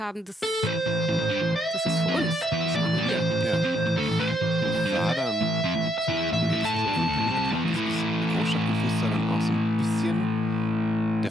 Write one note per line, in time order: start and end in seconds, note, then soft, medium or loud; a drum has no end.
0.43 0.65 A4 medium
0.63 0.73 A2 medium
0.63 0.74 E3 medium
0.63 1.55 C5 medium
0.75 muted distorted electric guitar stroke medium
0.86 1.03 A2 medium
0.86 1.04 E3 medium
1.08 1.17 A2 medium
1.08 1.18 E3 medium
1.19 1.30 A2 medium
1.19 1.29 E3 medium
1.29 1.40 G3 medium
1.29 1.41 D4 loud
1.41 1.52 A2 medium
1.41 1.52 E3 medium
1.53 2.20 E5 medium
1.53 muted distorted electric guitar stroke medium
1.86 2.04 A2 medium
1.86 2.04 E3 medium
2.07 2.18 F3 medium
2.07 2.18 C4 loud
2.18 2.29 A2 medium
2.18 2.30 E3 medium
2.18 2.41 D5 medium
2.30 muted distorted electric guitar stroke medium
2.42 2.75 E5 medium
2.52 2.74 E3 loud
2.52 2.74 B3 medium
2.52 2.74 E4 loud
2.74 2.84 A2 medium
2.74 2.85 E3 medium
2.74 3.09 D5 medium
2.85 2.96 A2 medium
2.85 2.96 E3 medium
2.97 3.07 A2 medium
2.97 3.07 E3 loud
3.07 3.18 B2 loud
3.07 3.18 F#3 loud
3.07 3.97 C5 medium
3.18 3.29 A2 medium
3.18 3.29 E3 medium
3.31 3.41 A2 medium
3.31 3.41 E3 medium
3.42 muted distorted electric guitar stroke medium
3.53 3.63 A2 medium
3.53 3.64 E3 medium
3.63 3.74 F3 medium
3.63 3.74 C4 loud
3.75 3.85 A2 medium
3.75 3.86 E3 medium
3.86 3.97 A2 medium
3.86 3.97 E3 medium
3.97 4.07 D3 loud
3.97 4.08 A3 loud
3.97 4.20 A4 medium
4.08 4.18 A2 medium
4.08 4.18 E3 medium
4.19 4.30 A2 medium
4.19 4.30 E3 medium
4.19 5.11 C5 loud
4.31 muted distorted electric guitar stroke medium
4.41 4.59 A2 medium
4.41 4.59 E3 medium
4.62 4.73 A2 medium
4.62 4.74 E3 medium
4.74 4.86 A2 medium
4.74 4.85 E3 medium
4.86 4.96 G3 loud
4.86 4.96 D4 loud
4.97 5.07 A2 medium
4.97 5.08 E3 medium
5.08 5.97 E5 medium
5.08 muted distorted electric guitar stroke medium
5.41 5.59 A2 medium
5.41 5.59 E3 medium
5.64 5.74 F3 medium
5.64 5.74 C4 loud
5.75 5.85 A2 medium
5.75 5.86 E3 medium
5.86 muted distorted electric guitar stroke medium
5.98 6.28 E5 loud
6.08 6.29 E3 medium
6.08 6.30 B3 loud
6.08 6.30 E4 loud
6.31 6.41 A2 medium
6.31 6.41 E3 medium
6.31 6.66 E5 medium
6.42 6.51 A2 medium
6.42 6.52 E3 medium
6.52 6.63 A2 medium
6.52 6.62 E3 medium
6.63 6.85 A3 medium
6.63 6.85 E4 medium
6.63 6.85 A4 medium
6.63 7.49 A5 medium
6.86 6.96 G3 medium
6.86 6.97 D4 loud
6.96 7.07 E3 medium
6.96 7.07 B3 medium
7.07 7.18 D3 medium
7.07 7.18 A3 loud
7.19 7.29 A2 medium
7.19 7.30 E3 loud
7.30 7.52 C3 loud
7.30 7.52 G3 loud
7.30 7.52 C4 loud
7.53 7.63 E3 medium
7.53 7.64 B3 loud
7.65 7.73 A2 medium
7.65 7.75 E3 medium
7.75 11.28 A2 medium
7.75 11.28 E3 medium
7.75 11.28 A3 loud